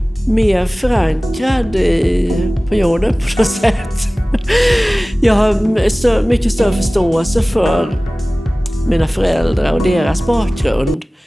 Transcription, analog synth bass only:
0.16 E1
0.56 D1
0.83 E1
1.23 E1
1.63 E1
2.03 E1
2.30 E1
2.70 D1
2.97 E1
3.37 E1
3.78 E1
4.17 E1
4.44 E1
4.85 D1
5.12 E1
5.51 E1
5.92 E1
6.32 E1
6.58 E1
6.99 E1
7.26 E1
7.66 E1
8.06 E1
8.46 E1
8.73 E1
9.13 D1
9.40 E1
9.80 E1
10.20 E1
10.60 E1
10.87 E1

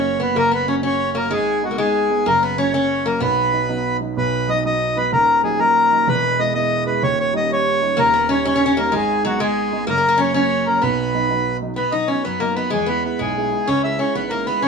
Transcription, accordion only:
Already playing: C#5
0.22 B4
0.38 A#4
0.55 B4
0.69 C#5
0.86 C#5
1.17 A#4
1.33 G#4
1.65 F#4
1.80 G#4
2.28 A#4
2.43 B4
2.59 C#5
2.75 C#5
3.06 A#4
3.22 B4
4.18 B4
4.50 D#5
4.66 D#5
4.97 B4
5.13 A#4
5.44 G#4
5.60 A#4
6.08 B4
6.40 D#5
6.55 D#5
6.87 B4
7.03 C#5
7.20 C#5
7.37 D#5
7.53 C#5
7.99 A#4
8.31 C#5
8.48 C#5
8.79 A#4
8.96 G#4
9.27 F#4
9.42 G#4
9.89 A#4
10.21 C#5
10.35 C#5
10.67 A#4
10.82 B4
11.76 B4
11.91 D#5
12.07 C#5
12.23 B4
12.40 A#4
12.55 B4
12.73 G#4
12.88 B4
13.05 B4
13.21 G#4
13.68 C#5
13.84 E5
14.00 C#5
14.15 B4
14.30 A#4
14.47 B4
14.63 C#5

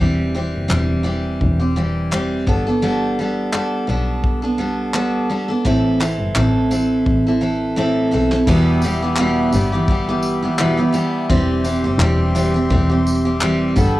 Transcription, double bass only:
0.00 E1
0.55 F#1
0.70 E1
1.41 E1
2.47 G1
3.88 B1
5.65 A1
6.19 G1
6.36 A1
7.06 A1
8.14 B1
8.47 E1
9.53 G1
11.30 E1
11.83 F#1
11.98 E1
12.71 E1
13.76 G1

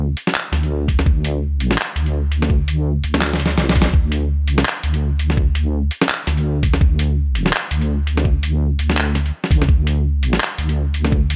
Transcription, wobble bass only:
Already playing: D2
0.52 D2
1.06 D2
1.96 D2
3.04 D2
3.57 C2
3.94 D2
4.44 C#2
4.84 D2
6.27 D2
6.81 D2
7.71 D2
8.79 D2
9.51 D2
9.69 D2
10.58 D2

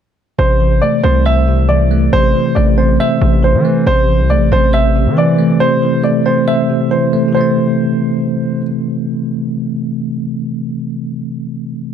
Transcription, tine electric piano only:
0.39 C3
0.61 E3
0.83 A3
1.03 C4
1.26 C5
1.48 C3
1.69 E3
1.91 A3
2.13 C3
2.35 E3
2.56 A3
2.78 C4
3.00 C5
3.22 C3
3.43 E3
3.65 A3
3.87 C3
4.09 E3
4.31 A3
4.52 C4
4.73 C5
4.96 C3
5.17 E3
5.39 A3
5.61 C3
5.82 E3
6.04 A3
6.26 C4
6.48 C5
6.69 C3
6.91 E3
7.13 A3
7.29 C3
7.33 E3
7.37 A3 C4

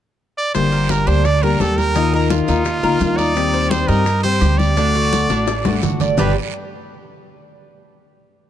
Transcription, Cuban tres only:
0.72 A#4
1.07 D4
1.43 A#4
1.61 G4
1.96 D#4
2.13 A#4
2.48 D#4
2.83 A#4
3.19 D#4
3.54 C5
3.88 D#4
4.24 C5
4.41 G4
4.77 D4
4.95 F#4
5.30 D4
5.65 F#4
6.01 D5
6.18 G3 D4 G4

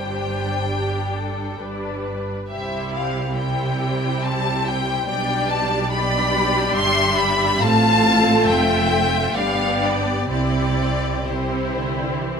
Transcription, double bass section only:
Already playing: G1
1.60 G1
2.51 C2
5.07 B1
6.76 G1
7.61 A1
8.47 F1
9.35 G1
10.30 C2

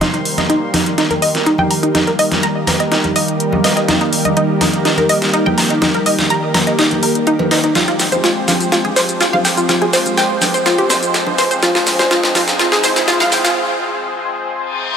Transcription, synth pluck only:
0.01 D#4
0.14 D#4
0.38 D#5
0.50 D#4
0.74 D#4
0.98 D#4
1.11 A#4
1.22 D#5
1.46 D#4
1.59 G5
1.71 A#5
1.83 D#4
1.95 D#4
2.07 A#4
2.19 D#5
2.43 A#5
2.67 A#5
2.80 D#5
2.92 D#4
3.16 D#5
3.64 D#5
3.77 D#5
3.88 D#4
4.01 D#4
4.25 D#5
4.37 D#4
4.61 D#4
4.85 D#4
4.98 A#4
5.09 D#5
5.34 D#4
5.46 G5
5.58 A#5
5.70 D#4
5.82 D#4
5.95 A#4
6.06 D#5
6.30 A#5
6.55 A#5
6.67 D#5
6.79 D#4
7.03 A#4
7.27 D#4
7.51 D#4
7.64 D#4
7.75 F4
7.88 F4
8.12 C5
8.24 F4
8.48 F4
8.72 F4
8.85 G#4
8.96 C5
9.21 F4
9.33 F5
9.45 G5
9.57 F4
9.69 F4
9.82 G#4
9.93 C5
10.17 G5
10.42 G5
10.54 C5
10.66 F4
10.78 G4
10.90 C5
11.38 C5
11.51 C5
11.63 F4
11.75 F4
11.99 C5
12.11 F4
12.35 F4
12.59 F4
12.72 G#4
12.84 C5
13.08 F4
13.20 F5
13.32 G5
13.44 F4

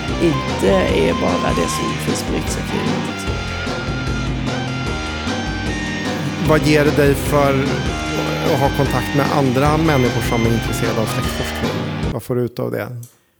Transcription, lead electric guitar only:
0.13 D5
0.33 C5
0.52 A#4
0.73 C5
0.93 A#4
1.12 C5
2.70 G4 D#5
2.89 F4 D5
3.10 F5
4.49 G5
4.68 F5
5.29 G5
5.69 A#5
7.70 G5
7.89 F5
8.48 G5
8.88 A#5
9.87 C6
10.07 G5
10.28 C6
10.49 G5
10.68 F5
10.88 D5
11.09 D#5

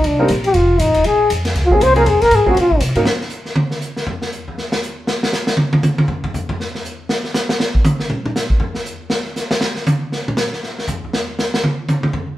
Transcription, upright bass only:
0.05 C2
0.30 A#1
0.54 F1
0.79 A1
0.89 F1
0.96 D#1
1.05 A#1
1.30 F2
1.55 C#2
1.80 C2
2.05 F2
2.14 C#2
2.22 A#1
2.31 G#2
2.46 muted upright bass stroke
2.54 A#2
2.80 C3
2.88 A#2
2.95 G#2

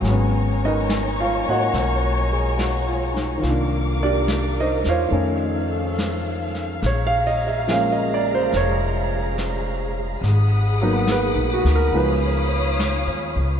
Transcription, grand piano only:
0.00 F#3 G#3
0.09 B3 C#4
0.65 D#4 A#4 B4 D#5
1.20 F4 F5
1.47 A#3 F#4 C#5 F#5
1.51 D#5
2.33 G#4
2.57 F#4
2.87 F4
3.14 D#4
3.38 D#3 F4
3.45 A#3
3.49 D4
4.03 D4 G4 A#4 D5
4.60 D#4 A#4 C5 D#5
4.89 F4 C5 C#5 F5
5.08 D#3 A3 D#4
5.13 C#4
6.86 C#5
7.07 F5
7.27 D#5
7.47 E5
7.67 F3 G#3 A#3 F5
7.72 C#4
7.92 D#5
8.14 D5
8.35 C5
8.57 C#5
10.81 F#3 A#3 B3 D#4
11.11 B4
11.34 D#4
11.53 F#4
11.75 A#4
11.94 F3 G#3 B3 D#4 B4

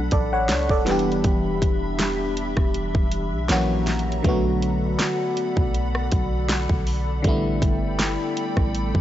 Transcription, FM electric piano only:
0.13 A4 D5
0.33 C#5 F#5
0.70 A4 D5
0.85 E3 G3 B3
0.90 D4 G4
3.49 E3 F#3 A#3 C#4 F#4
4.23 D3 F#3 A3
4.27 B3 F#4
7.22 D3 G3 A3
7.27 B3 E4

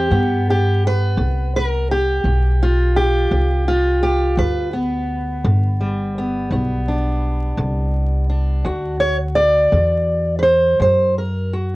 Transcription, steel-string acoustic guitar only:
Already playing: G4
0.11 G2 B3
0.50 G4
0.87 B4
1.18 D3
1.56 A#4
1.91 G4
2.25 G2
2.62 F4
2.96 G4
3.31 D3
3.68 F4
4.03 G4
4.38 G2 B4
4.73 B3
5.44 D3
5.80 G3
6.18 B3
6.52 G2 B3
6.88 D4
7.58 D3
8.30 D4
8.65 D2 F#4
9.00 C#5
9.35 D5
9.73 D3
10.39 B4 C5
10.80 D2 C5
11.18 A#4
11.53 F#4

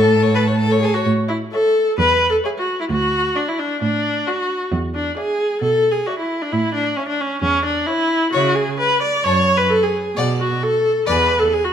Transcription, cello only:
Already playing: A2
1.06 A2
1.98 E2
2.90 D2
3.82 A2
4.72 E2
5.62 B2
6.53 A2
7.42 E2
8.34 C#3
9.25 F#2
10.16 B2
11.08 E2

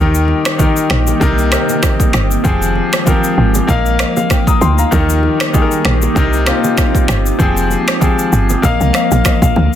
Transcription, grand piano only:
Already playing: D#3 D#4 G4
0.00 A#4
0.58 D#3 D#4 G4 A#4
1.20 C3 C4 D#4 A#4
1.51 C3 C4 D#4 A#4
2.44 F3 C4 G4 G#4
3.06 F3 C4 G4 A#4
3.67 A#3 A#4 D#5 F5
4.00 D#5
4.17 F5
4.47 A#5 D#6
4.61 G5 C6
4.78 F5 A#5
4.91 D#3 D#4 G4 A#4
5.53 D#3 D#4 G4 G#4
5.62 A#4
6.15 C3 C4 D#4 A#4
6.46 C3 C4 D#4 F4
7.38 F3 C4 G4 G#4
8.00 F3 C4 G4 G#4
8.62 A#3 A#4 D#5 F5
8.93 A#3 A#4 D#5 F5
9.25 D#5
9.42 F5

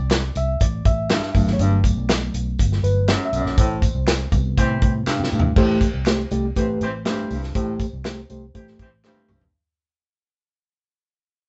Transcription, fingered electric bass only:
0.00 C2
0.36 C2
0.61 A1
0.86 A1
1.35 G1
1.47 G#1
1.59 G1
1.97 B1
2.34 B1
2.59 G1
2.83 G1
3.33 B1
3.45 A#1
3.58 A1
3.95 C2
4.32 C2
4.58 A2
4.82 A2
5.07 muted fingered electric bass stroke
5.19 C3
5.32 A2
5.56 A1
5.94 C2
6.31 C2
6.56 A1
6.81 A1
7.30 C2
7.55 A1
7.93 C2
8.30 C2
8.55 A1
8.80 A1
9.29 C2
9.41 A#1

